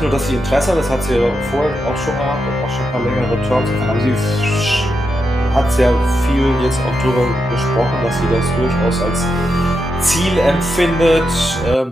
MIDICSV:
0, 0, Header, 1, 2, 480
1, 0, Start_track
1, 0, Key_signature, -3, "minor"
1, 0, Tempo, 579710
1, 982, Time_signature, 3, 2, 24, 8
1, 3372, Tempo, 570342
1, 9830, End_track
2, 0, Start_track
2, 0, Title_t, "Pipe organ"
2, 0, Program_c, 0, 19
2, 0, Note_on_c, 0, 31, 81
2, 0, Note_on_c, 0, 43, 81
2, 5, Note_on_c, 0, 74, 69
2, 117, Note_off_c, 0, 74, 0
2, 125, Note_on_c, 0, 71, 62
2, 237, Note_off_c, 0, 71, 0
2, 247, Note_on_c, 0, 74, 68
2, 359, Note_off_c, 0, 74, 0
2, 369, Note_on_c, 0, 79, 68
2, 480, Note_off_c, 0, 79, 0
2, 488, Note_on_c, 0, 74, 81
2, 600, Note_off_c, 0, 74, 0
2, 613, Note_on_c, 0, 71, 57
2, 723, Note_off_c, 0, 71, 0
2, 733, Note_on_c, 0, 74, 61
2, 844, Note_off_c, 0, 74, 0
2, 849, Note_on_c, 0, 79, 73
2, 948, Note_off_c, 0, 31, 0
2, 948, Note_off_c, 0, 43, 0
2, 957, Note_off_c, 0, 79, 0
2, 969, Note_on_c, 0, 84, 95
2, 970, Note_on_c, 0, 36, 77
2, 971, Note_on_c, 0, 48, 81
2, 1082, Note_off_c, 0, 84, 0
2, 1093, Note_on_c, 0, 72, 67
2, 1204, Note_off_c, 0, 72, 0
2, 1207, Note_on_c, 0, 79, 73
2, 1321, Note_off_c, 0, 79, 0
2, 1329, Note_on_c, 0, 75, 71
2, 1441, Note_on_c, 0, 79, 76
2, 1442, Note_off_c, 0, 75, 0
2, 1443, Note_on_c, 0, 55, 63
2, 1557, Note_off_c, 0, 79, 0
2, 1570, Note_on_c, 0, 72, 67
2, 1665, Note_off_c, 0, 55, 0
2, 1682, Note_off_c, 0, 72, 0
2, 1690, Note_on_c, 0, 79, 73
2, 1802, Note_off_c, 0, 79, 0
2, 1808, Note_on_c, 0, 75, 70
2, 1921, Note_off_c, 0, 75, 0
2, 1931, Note_on_c, 0, 84, 82
2, 1932, Note_on_c, 0, 55, 66
2, 2043, Note_off_c, 0, 84, 0
2, 2055, Note_on_c, 0, 72, 60
2, 2150, Note_off_c, 0, 55, 0
2, 2165, Note_off_c, 0, 72, 0
2, 2179, Note_on_c, 0, 79, 65
2, 2286, Note_off_c, 0, 79, 0
2, 2297, Note_on_c, 0, 75, 66
2, 2380, Note_off_c, 0, 36, 0
2, 2381, Note_off_c, 0, 48, 0
2, 2399, Note_off_c, 0, 75, 0
2, 2409, Note_on_c, 0, 32, 89
2, 2410, Note_on_c, 0, 44, 83
2, 2414, Note_on_c, 0, 84, 103
2, 2522, Note_off_c, 0, 84, 0
2, 2536, Note_on_c, 0, 72, 64
2, 2643, Note_off_c, 0, 72, 0
2, 2658, Note_on_c, 0, 77, 74
2, 2764, Note_off_c, 0, 77, 0
2, 2780, Note_on_c, 0, 75, 72
2, 2885, Note_off_c, 0, 75, 0
2, 2894, Note_on_c, 0, 51, 67
2, 2897, Note_on_c, 0, 77, 73
2, 3003, Note_off_c, 0, 77, 0
2, 3018, Note_on_c, 0, 72, 75
2, 3107, Note_off_c, 0, 51, 0
2, 3123, Note_off_c, 0, 72, 0
2, 3136, Note_on_c, 0, 77, 79
2, 3241, Note_off_c, 0, 77, 0
2, 3259, Note_on_c, 0, 75, 77
2, 3362, Note_off_c, 0, 75, 0
2, 3372, Note_on_c, 0, 51, 72
2, 3375, Note_on_c, 0, 84, 85
2, 3480, Note_off_c, 0, 84, 0
2, 3492, Note_on_c, 0, 72, 61
2, 3585, Note_off_c, 0, 51, 0
2, 3598, Note_off_c, 0, 72, 0
2, 3622, Note_on_c, 0, 77, 75
2, 3724, Note_off_c, 0, 77, 0
2, 3731, Note_on_c, 0, 75, 79
2, 3810, Note_off_c, 0, 32, 0
2, 3811, Note_off_c, 0, 44, 0
2, 3832, Note_off_c, 0, 75, 0
2, 3849, Note_on_c, 0, 35, 83
2, 3851, Note_on_c, 0, 47, 82
2, 3851, Note_on_c, 0, 79, 110
2, 3957, Note_off_c, 0, 79, 0
2, 3979, Note_on_c, 0, 67, 71
2, 4082, Note_off_c, 0, 67, 0
2, 4087, Note_on_c, 0, 79, 79
2, 4195, Note_off_c, 0, 79, 0
2, 4216, Note_on_c, 0, 74, 80
2, 4321, Note_off_c, 0, 74, 0
2, 4334, Note_on_c, 0, 59, 73
2, 4335, Note_on_c, 0, 79, 81
2, 4441, Note_off_c, 0, 79, 0
2, 4453, Note_on_c, 0, 67, 82
2, 4548, Note_off_c, 0, 59, 0
2, 4559, Note_off_c, 0, 67, 0
2, 4566, Note_on_c, 0, 79, 88
2, 4676, Note_off_c, 0, 79, 0
2, 4689, Note_on_c, 0, 74, 86
2, 4797, Note_off_c, 0, 74, 0
2, 4805, Note_on_c, 0, 79, 86
2, 4811, Note_on_c, 0, 59, 80
2, 4915, Note_off_c, 0, 79, 0
2, 4924, Note_on_c, 0, 67, 80
2, 5025, Note_off_c, 0, 59, 0
2, 5034, Note_off_c, 0, 67, 0
2, 5045, Note_on_c, 0, 79, 79
2, 5154, Note_off_c, 0, 79, 0
2, 5165, Note_on_c, 0, 74, 83
2, 5255, Note_off_c, 0, 35, 0
2, 5257, Note_off_c, 0, 47, 0
2, 5269, Note_off_c, 0, 74, 0
2, 5287, Note_on_c, 0, 36, 98
2, 5288, Note_on_c, 0, 48, 96
2, 5288, Note_on_c, 0, 79, 88
2, 5395, Note_off_c, 0, 79, 0
2, 5400, Note_on_c, 0, 67, 85
2, 5510, Note_off_c, 0, 67, 0
2, 5519, Note_on_c, 0, 84, 112
2, 5629, Note_off_c, 0, 84, 0
2, 5635, Note_on_c, 0, 75, 81
2, 5747, Note_off_c, 0, 75, 0
2, 5760, Note_on_c, 0, 55, 80
2, 5761, Note_on_c, 0, 84, 84
2, 5871, Note_off_c, 0, 84, 0
2, 5886, Note_on_c, 0, 67, 88
2, 5977, Note_off_c, 0, 55, 0
2, 5993, Note_off_c, 0, 67, 0
2, 6005, Note_on_c, 0, 84, 87
2, 6112, Note_off_c, 0, 84, 0
2, 6118, Note_on_c, 0, 75, 87
2, 6228, Note_off_c, 0, 75, 0
2, 6244, Note_on_c, 0, 79, 100
2, 6246, Note_on_c, 0, 55, 86
2, 6351, Note_off_c, 0, 79, 0
2, 6364, Note_on_c, 0, 67, 78
2, 6458, Note_off_c, 0, 55, 0
2, 6470, Note_off_c, 0, 67, 0
2, 6485, Note_on_c, 0, 84, 85
2, 6591, Note_off_c, 0, 84, 0
2, 6598, Note_on_c, 0, 75, 98
2, 6687, Note_off_c, 0, 36, 0
2, 6687, Note_off_c, 0, 48, 0
2, 6701, Note_off_c, 0, 75, 0
2, 6722, Note_on_c, 0, 41, 108
2, 6723, Note_on_c, 0, 29, 103
2, 6723, Note_on_c, 0, 80, 99
2, 6829, Note_off_c, 0, 80, 0
2, 6843, Note_on_c, 0, 68, 82
2, 6948, Note_off_c, 0, 68, 0
2, 6957, Note_on_c, 0, 86, 124
2, 7064, Note_off_c, 0, 86, 0
2, 7078, Note_on_c, 0, 74, 81
2, 7185, Note_off_c, 0, 74, 0
2, 7202, Note_on_c, 0, 86, 90
2, 7204, Note_on_c, 0, 53, 83
2, 7307, Note_off_c, 0, 86, 0
2, 7318, Note_on_c, 0, 68, 88
2, 7416, Note_off_c, 0, 53, 0
2, 7425, Note_off_c, 0, 68, 0
2, 7439, Note_on_c, 0, 86, 88
2, 7545, Note_off_c, 0, 86, 0
2, 7558, Note_on_c, 0, 74, 86
2, 7665, Note_off_c, 0, 74, 0
2, 7682, Note_on_c, 0, 53, 85
2, 7684, Note_on_c, 0, 80, 98
2, 7789, Note_off_c, 0, 80, 0
2, 7801, Note_on_c, 0, 68, 83
2, 7895, Note_off_c, 0, 53, 0
2, 7907, Note_off_c, 0, 68, 0
2, 7923, Note_on_c, 0, 86, 79
2, 8029, Note_off_c, 0, 86, 0
2, 8046, Note_on_c, 0, 74, 96
2, 8126, Note_off_c, 0, 41, 0
2, 8127, Note_off_c, 0, 29, 0
2, 8145, Note_off_c, 0, 74, 0
2, 8156, Note_on_c, 0, 79, 92
2, 8158, Note_on_c, 0, 41, 100
2, 8160, Note_on_c, 0, 29, 108
2, 8265, Note_off_c, 0, 79, 0
2, 8282, Note_on_c, 0, 67, 80
2, 8389, Note_off_c, 0, 67, 0
2, 8400, Note_on_c, 0, 83, 105
2, 8508, Note_off_c, 0, 83, 0
2, 8526, Note_on_c, 0, 74, 80
2, 8632, Note_off_c, 0, 74, 0
2, 8648, Note_on_c, 0, 53, 82
2, 8649, Note_on_c, 0, 83, 94
2, 8755, Note_off_c, 0, 83, 0
2, 8767, Note_on_c, 0, 67, 91
2, 8862, Note_off_c, 0, 53, 0
2, 8874, Note_off_c, 0, 67, 0
2, 8883, Note_on_c, 0, 83, 80
2, 8992, Note_off_c, 0, 83, 0
2, 9003, Note_on_c, 0, 74, 80
2, 9112, Note_off_c, 0, 74, 0
2, 9121, Note_on_c, 0, 53, 87
2, 9126, Note_on_c, 0, 79, 102
2, 9234, Note_off_c, 0, 79, 0
2, 9241, Note_on_c, 0, 67, 72
2, 9339, Note_off_c, 0, 53, 0
2, 9352, Note_off_c, 0, 67, 0
2, 9362, Note_on_c, 0, 83, 81
2, 9473, Note_off_c, 0, 83, 0
2, 9491, Note_on_c, 0, 74, 90
2, 9576, Note_off_c, 0, 29, 0
2, 9576, Note_off_c, 0, 41, 0
2, 9593, Note_off_c, 0, 74, 0
2, 9611, Note_on_c, 0, 27, 89
2, 9611, Note_on_c, 0, 39, 86
2, 9612, Note_on_c, 0, 79, 83
2, 9719, Note_off_c, 0, 79, 0
2, 9738, Note_on_c, 0, 67, 72
2, 9830, Note_off_c, 0, 27, 0
2, 9830, Note_off_c, 0, 39, 0
2, 9830, Note_off_c, 0, 67, 0
2, 9830, End_track
0, 0, End_of_file